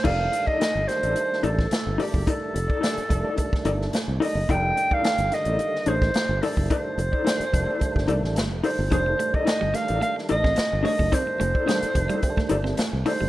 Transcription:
<<
  \new Staff \with { instrumentName = "Clarinet" } { \time 4/4 \key f \major \tempo 4 = 108 f''8. ees''8. c''4 a'4 g'8 | a'2. r8 ees''8 | g''8. f''8. ees''4 c''4 a'8 | c''2. r8 c''8 |
c''8. ees''8. f''8 f''8 ees''4 ees''8 | c''2. r8 c''8 | }
  \new Staff \with { instrumentName = "Clean electric guitar" } { \time 4/4 \key f \major <ees' a' d''>16 r8 <ees' a' d''>16 <ees' a' d''>16 r8 <ees' a' d''>16 r8 <ees' a' d''>16 r8. <ees' a' d''>16 r16 | <ees' a' d''>16 r8 <ees' a' d''>16 <ees' a' d''>16 r8 <ees' a' d''>16 r8 <ees' a' d''>16 r8. <ees' a' d''>16 r16 | <ees' a' d''>16 r8 <ees' a' d''>16 <ees' a' d''>16 r8 <ees' a' d''>16 r8 <ees' a' d''>16 r8. <ees' a' d''>16 r16 | <ees' a' d''>16 r8 <ees' a' d''>16 <ees' a' d''>16 r8 <ees' a' d''>16 r8 <ees' a' d''>16 r8. <ees' a' d''>16 r16 |
<ees' a' d''>16 r8 <ees' a' d''>16 <ees' a' d''>16 r8 <ees' a' d''>16 r8 <ees' a' d''>16 r8. <ees' a' d''>16 r16 | <ees' a' d''>16 r8 <ees' a' d''>16 <ees' a' d''>16 r8 <ees' a' d''>16 r8 <ees' a' d''>16 r8. <ees' a' d''>16 r16 | }
  \new Staff \with { instrumentName = "Clean electric guitar" } { \time 4/4 \key f \major r1 | r1 | r1 | r1 |
f16 r16 a16 r8 g16 a16 r16 a16 r8 c'16 r8 a16 a16 | c'16 r16 a16 r16 g16 r8 g16 r16 a16 r16 c'16 r8 a16 g16 | }
  \new Staff \with { instrumentName = "Tonewheel organ" } { \clef bass \time 4/4 \key f \major <ees g a c' d'>4 r8 <ees g a d'>4. r8 <ees g a d'>8~ | <ees g a d'>8 r8 <ees g a d'>8 <ees g a d'>8 <ees g aes a d'>4 r8 <ees g a d'>8 | <ees g a d'>4 r8 <d ees g a>4. r8 <ees g a d'>8~ | <ees g a d'>8 r8 <ees g a d'>8 <ees g a d'>8 <ees g a d'>4 r8 <ees g a d'>8 |
<ees g a des' d'>4 r8 <ees g a d'>4. r8 <ees g aes a d'>8~ | <ees g aes a d'>8 r8 <ees g a d'>8 <ees g a d'>8 <ees g a c' d'>4 r8 <ees g a d'>8 | }
  \new Staff \with { instrumentName = "Fingered electric bass" } { \clef bass \time 4/4 \key f \major f,,8 r8. g,,16 r16 a,,16 r8 a,,8 r16 g,,16 r16 fis,,16 | r8 f,,16 r8. f,,16 r8. g,,8 r16 c,16 r16 fis,,16 | f,,8 r8. g,,16 r16 a,,16 r8 a,,8 r16 g,,16 r16 fis,,16 | r8 f,,16 r8. f,,16 r8 g,,16 c,16 a,,16 g,,16 f,,16 r16 g,,16 |
f,,8 r8. g,,16 r16 a,,16 r8 a,,8 r16 g,,16 r16 fis,,16 | r8 f,,16 r8. f,,16 r8. g,,8 r16 c,16 r16 fis,,16 | }
  \new DrumStaff \with { instrumentName = "Drums" } \drummode { \time 4/4 <cymc bd>8 hh16 bd16 <hh sn>8 <hh sn>16 hh16 hh16 sn16 hh16 <bd sn>16 <hh sn>8 hho16 bd16 | <hh bd>8 hh16 bd16 <hh sn>16 hh16 <hh bd>8 <hh bd>16 <bd sn>16 hh16 sn16 <hh sn>8 hho8 | <hh bd>8 hh16 bd16 <hh sn>16 hh16 <hh sn>16 hh16 hh16 sn16 hh16 <bd sn>16 <hh sn>8 hho16 bd16 | <hh bd>8 hh16 bd16 <hh sn>16 hh16 <hh bd>8 <hh bd>16 <bd sn>16 hh16 sn16 <hh sn>8 hho8 |
<hh bd>8 hh16 bd16 <hh sn>8 <hh sn>16 hh16 hh16 sn16 hh16 <bd sn>16 <hh sn>8 hho16 bd16 | <hh bd>8 hh16 bd16 <hh sn>16 hh16 <hh bd>16 hh16 <hh bd>16 <bd sn>16 hh16 sn16 <hh sn>8 hho8 | }
>>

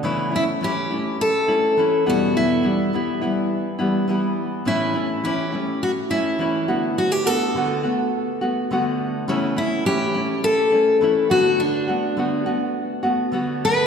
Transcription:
<<
  \new Staff \with { instrumentName = "Steel-string acoustic guitar" } { \time 4/4 \key a \mixolydian \tempo 4 = 104 r8 e'8 g'4 a'4. fis'8 | e'4. r2 r8 | e'4 g'4 fis'8 e'4. | fis'16 g'16 a'2 r4. |
r8 e'8 g'4 a'4. fis'8 | d'4. r2 b'8 | }
  \new Staff \with { instrumentName = "Nylon-string guitar" } { \time 4/4 \key a \mixolydian <cis e a cis' e'>8 <a cis' e'>8 <e a cis' e'>8 <a cis' e'>4 <a cis' e'>8 <e a cis' e'>8 <e, b, e g b e'>8~ | <e, b, e g b e'>8 <e g b e'>8 <e g b e'>8 <e g b e'>4 <e g b e'>8 <e g b e'>4 | <a, e a cis' e'>8 <a cis' e'>8 <e a cis' e'>8 <a cis' e'>4 <a cis' e'>8 <e a cis' e'>8 <d a b fis'>8~ | <d a b fis'>8 <a b fis'>8 <d a b fis'>8 <a b fis'>4 <a b fis'>8 <d a b fis'>4 |
<cis e a cis' e'>8 <a cis' e'>8 <e a cis' e'>8 <a cis' e'>4 <a cis' e'>8 <e a cis' e'>8 <d a b fis'>8~ | <d a b fis'>8 <a b fis'>8 <d a b fis'>8 <a b fis'>4 <a b fis'>8 <d a b fis'>4 | }
>>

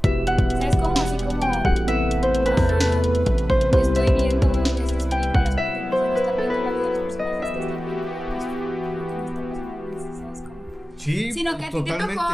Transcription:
<<
  \new Staff \with { instrumentName = "Harp" } { \time 4/4 \key e \minor \tempo 4 = 130 e''8 fis''2~ fis''8 g''8 fis''8 | e''8. c''8 b'8 a'16 b'4. c''8 | c''8 e''2~ e''8 g''8 fis''8 | e''8. c''8 b'8 a'16 b'4. dis''8 |
e''2. r4 | r1 | }
  \new Staff \with { instrumentName = "Tine electric piano" } { \time 4/4 \key e \minor <b e' fis' g' b'>2.~ <b e' fis' g' b'>8 <b e' fis' g' a'>8 | <b c' e' a' b'>1 | <b c' e' g' b'>1 | r1 |
r1 | r1 | }
  \new Staff \with { instrumentName = "Analog synth pad" } { \time 4/4 \key e \minor <e g b fis''>1 | <c a b'>1 | <g e'>1 | <fis b e'>1 |
<e b fis' g'>1~ | <e b fis' g'>1 | }
  \new Staff \with { instrumentName = "808-style bass" } { \clef bass \time 4/4 \key e \minor e,,8. dis,,8. e,,2 a,,8~ | a,,4. e,4. a,,8 a,,8 | c,8. c,8. c,2 c,8 | r1 |
r1 | r1 | }
  \new DrumStaff \with { instrumentName = "Drums" } \drummode { \time 4/4 <hh bd>8 hh16 <hh bd>16 hh16 hh16 <hh bd>16 hh16 <hh sn>16 hh16 hh16 hh16 hh16 hh16 bd16 hh16 | hh8 hh16 hh16 hh16 hh16 <hho bd>16 hh16 <hh sn>16 hh16 hh16 hh16 <hh bd>16 hh16 bd16 hh16 | <hh bd>8 hh16 <hh bd>16 hh16 hh16 <hh bd>16 hh16 <hh sn>16 hh16 hh16 hh16 hh16 hh16 bd16 hh16 | r4 r4 r4 r4 |
r4 r4 r4 r4 | r4 r4 r4 r4 | }
>>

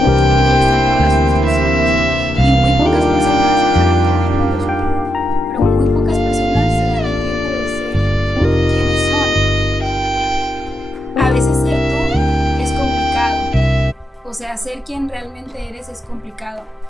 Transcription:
<<
  \new Staff \with { instrumentName = "Violin" } { \time 6/8 \key g \minor \tempo 4. = 43 g''4. e''4 f''8 | g''2 r4 | r8 f''4 d''4 d''8 | ees''4. g''4 r8 |
r8 e''8 g''8 g''4 e''8 | }
  \new Staff \with { instrumentName = "Horn section" } { \time 6/8 \key g \minor <e' g' c''>2~ <e' g' c''>8 r8 | <bes d' g'>2~ <bes d' g'>8 r8 | r2. | r2. |
r2. | }
  \new Staff \with { instrumentName = "Tine electric piano" } { \time 6/8 \key g \minor << { r2. | r2 g''8 bes''8 | r2. | r2. |
r2. | } \\ { <e c' d' g' bes'>2. | <d' ees' f' g' a' bes'>2. | <bes d' f' g' a'>2. | <c' ees' f' g' bes'>2. |
<c' d' e' g' a' bes'>2. | } >> }
  \new Staff \with { instrumentName = "Analog synth pad" } { \clef bass \time 6/8 \key g \minor << { <e bes>2. | <g f'>2. | r2. | r2. |
r2. | } \\ { c2.~ | c2. | r2. | r2. |
r2. | } >> }
  \new Staff \with { instrumentName = "Fingered electric bass" } { \clef bass \time 6/8 \key g \minor c,4 d,4. c,8 | ees,4 f,2 | g,,4 a,,4. g,,8 | f,,4 g,,2 |
c,4 d,4. c,8 | }
>>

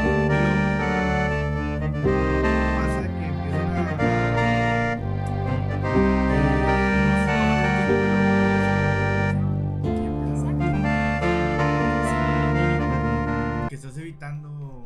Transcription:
<<
  \new Staff \with { instrumentName = "Bandoneon" } { \time 4/4 \key g \minor \tempo 4 = 122 << { a''8 g''4 fis''4 a''8 d''8 ees''16 d''16 | ees''8. a''8. r4. ees''8 f''16 ees''16 | f''8. bes''8. r4. c''8 d''16 c''16~ | c''8. d''8. g''4~ g''16 a''8. g''8~ |
g''2. r4 | \key d \minor r4. f''16 g''16 a''8. f''8. d''8~ | d''8 e''4 f''8 d''16 c''16 bes'8 bes'8. r16 | } \\ { d''8 <bes' d''>4 <a' d''>2 r8 | <g' c''>8. <c'' ees''>4~ <c'' ees''>16 r2 | <bes' d''>8. <d'' f''>4~ <d'' f''>16 r4. r16 <ees' g'>16~ | <ees' g'>8. g'8. <bes' d''>4~ <bes' d''>16 <d'' fis''>8. <bes' d''>8~ |
<bes' d''>2. r4 | r2 <d'' f''>8. <a' d''>8. <f' bes'>8~ | <f' bes'>8 bes'4. <f' bes'>4 <d' f'>4 | } >> }
  \new Staff \with { instrumentName = "String section" } { \time 4/4 \key g \minor r1 | <c' ees' g'>2 <a f' g'>2 | <bes d' f'>2 <b f' g'>2 | <c' g'>2 <bes d' g'>4 <a d' fis'>4 |
<bes d' g'>1 | \key d \minor r1 | r1 | }
  \new Staff \with { instrumentName = "Nylon-string guitar" } { \time 4/4 \key g \minor <d bes d' g'>2 r2 | <c ees g c' g'>2 r2 | <d bes d' f'>2 r2 | <c g c' g'>2 r2 |
<d g bes d' g'>1 | \key d \minor <d a d' f'>1 | <d bes d'>1 | }
  \new Staff \with { instrumentName = "Cello" } { \clef bass \time 4/4 \key g \minor a8 g4 fis4 a8 d8 ees16 d16 | ees8. a8. r4. ees8 f16 ees16 | f8. bes8. r4. c8 d16 c16~ | c8. d8. g4~ g16 a8. g8~ |
g2. r4 | \key d \minor r4. f16 g16 a8. f8. d8~ | d8 e4 f8 d16 c16 bes,8 bes,8. r16 | }
  \new Staff \with { instrumentName = "Double bass" } { \clef bass \time 4/4 \key g \minor d,2 d,2 | c,2 f,2 | bes,,2 g,,2 | c,2 d,4 d,4 |
g,,1 | \key d \minor d,1 | d,1 | }
>>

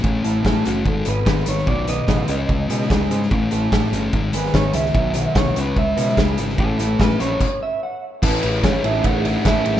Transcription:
<<
  \new Staff \with { instrumentName = "Clean electric guitar" } { \time 4/4 \key a \lydian \tempo 4 = 147 r4. fis'8 a'8 b'4 cis''8 | d''8 dis''2. r8 | r2 r8 b'8 cis''8 e''8~ | e''4 cis''8 b'8 e''4 r4 |
a'4 b'8 cis''4 e''8 fis''8 r8 | b'4 cis''8 e''8 fis''4 e''4 | }
  \new Staff \with { instrumentName = "Overdriven electric guitar" } { \time 4/4 \key a \lydian r8 <a cis' e' a'>8 <a cis' e' a'>8 r4 <gis b dis' b'>8 <gis b dis' b'>8 r8 | r8 <fis b dis' b'>8 <fis b dis' b'>8 r4 <gis cis' e' gis'>8 <gis cis' e' gis'>8 r8 | r8 <a cis' e' a'>8 <a cis' e' a'>8 r4 <gis b dis' gis'>8 <gis b dis' gis'>8 r8 | r8 <fis b dis' fis'>8 <fis b dis' fis'>8 r4 <e gis cis' e'>8 <e gis cis' e'>8 r8 |
r8 <e a cis' e'>8 <e a cis' e'>8 r2 r8 | <e a cis' a'>8 r4 <e a cis' a'>8 r4 <e a cis' a'>8 r8 | }
  \new Staff \with { instrumentName = "Distorted electric guitar" } { \clef bass \time 4/4 \key a \lydian <a, a cis'>8 <a, a>8 <a, a>8 <a, a cis'>8 <gis, dis gis>8 <gis, dis>8 <gis, dis>8 <gis, dis>8 | <b, dis fis>8 <b, dis>8 <b, dis>8 <cis gis cis'>8 <cis gis>8 <cis gis>8 <cis gis>8 <cis gis>8 | <a, a cis'>8 <a, a>8 <a, a>8 <a, a cis'>8 <gis, dis gis>8 <gis, dis>8 <gis, dis>8 <gis, dis>8 | <b, dis fis>8 <b, dis>8 <b, dis>8 <cis gis cis'>8 <cis gis>8 <cis gis>8 <cis gis>8 <cis gis>8 |
<a, a cis'>8 <a, a>8 <a, a>8 <a, a cis'>8 r2 | <a, e a cis' e'>8 <a cis' e'>8 <e a cis' e'>4. <a cis' e'>8 <a, e a cis' e'>8 <a cis' e'>8 | }
  \new Staff \with { instrumentName = "Picked electric bass" } { \clef bass \time 4/4 \key a \lydian a,,8 a,,8 a,,8 fis,,8 gis,,8 gis,,8 gis,,8 gis,,8 | b,,4 a,,8 cis,8 cis,8 b,8 cis,8 gis,8 | a,,8 a,,8 a,,8 g,,8 gis,,8 gis,,8 gis,,8 cis,8 | b,,4 c,8 cis,8 cis,8 b,8 cis,8 gis,,8 |
a,,8 a,,8 a,,8 bes,,8 r2 | a,,8 a,,8 a,,8 a,,8 a,,4 a,,8 a,,8 | }
  \new DrumStaff \with { instrumentName = "Drums" } \drummode { \time 4/4 bd8 hh8 <bd sn>8 hh8 bd8 hh8 <bd sn>8 hh16 sn16 | bd8 hh8 <bd sn>8 hh8 bd8 hh16 sn16 <bd sn>8 hh16 sn16 | bd8 hh8 <bd sn>8 hh8 bd8 hh16 sn16 <bd sn>8 hh16 sn16 | bd8 hh8 <bd sn>8 hh8 bd8 hh16 sn16 <bd sn>8 hh16 sn16 |
bd8 hh8 <bd sn>8 hh8 <cymc bd>4 r4 | <cymc bd>8 cymr8 <bd cymr sn>8 cymr8 <bd cymr>8 cymr8 <bd cymr sn>8 cymr8 | }
>>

